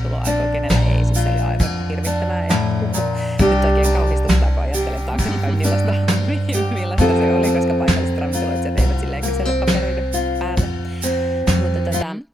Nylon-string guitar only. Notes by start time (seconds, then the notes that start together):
Already playing: A#2
0.27 D4
0.70 F3
1.16 F4
1.60 F3
2.06 D4
2.50 A2
2.94 A#2
3.40 C3 G3 D4 G4
3.85 D4
4.29 G3
4.74 G4
5.19 G2
5.64 D4
6.09 G3
6.54 G4
6.99 F2 F3 C4 F4 A4
7.45 C4
7.89 F3
8.35 F4
8.78 C3
9.23 A#3
9.45 C4
9.68 F3
10.14 F4
10.57 F2
11.03 C4
11.47 F3
11.94 F4